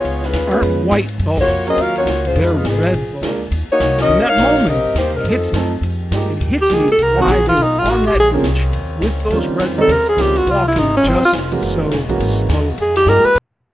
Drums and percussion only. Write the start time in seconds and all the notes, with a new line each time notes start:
0.05 ride
0.22 snare
0.33 snare, hi-hat pedal, ride
0.51 ride
0.63 ride
0.91 snare, hi-hat pedal, ride
1.08 ride
1.19 ride
1.37 kick, crash
1.48 hi-hat pedal
1.67 ride
1.78 ride
1.96 ride
2.07 snare, hi-hat pedal, ride
2.25 ride
2.35 ride
2.65 snare, hi-hat pedal, ride
2.83 ride
2.94 ride
3.23 snare, hi-hat pedal, ride
3.52 ride
3.80 snare, hi-hat pedal, ride
3.98 snare, ride
4.27 ride
4.38 snare, hi-hat pedal, ride
4.47 snare
4.56 snare, ride
4.66 ride
4.96 snare, hi-hat pedal, ride
5.25 ride
5.54 snare, hi-hat pedal, ride
5.83 ride
6.12 snare, hi-hat pedal, ride
6.41 ride
6.70 snare, hi-hat pedal, ride
6.88 ride
6.99 ride
7.28 snare, hi-hat pedal, ride
7.46 ride
7.57 ride
7.85 snare, hi-hat pedal, ride
8.04 ride
8.15 ride
8.44 snare, hi-hat pedal, ride
8.62 ride
8.73 ride
9.02 snare, hi-hat pedal, ride
9.20 ride
9.30 ride
9.60 snare, hi-hat pedal, ride
9.78 ride
9.89 ride
10.18 snare, hi-hat pedal, ride
10.36 ride
10.47 ride
10.76 snare, hi-hat pedal, ride
11.05 ride
11.33 snare, hi-hat pedal, ride
11.52 ride
11.62 ride
11.91 snare, hi-hat pedal, ride
12.09 kick, ride
12.20 ride
12.49 snare, hi-hat pedal, ride
12.78 ride
12.96 snare, ride
13.07 snare, hi-hat pedal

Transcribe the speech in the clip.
aren't white bulbs, they're red bulbs. And in that moment, it hits me. It hits me why they were on that beach with those red lights walking just so slowly.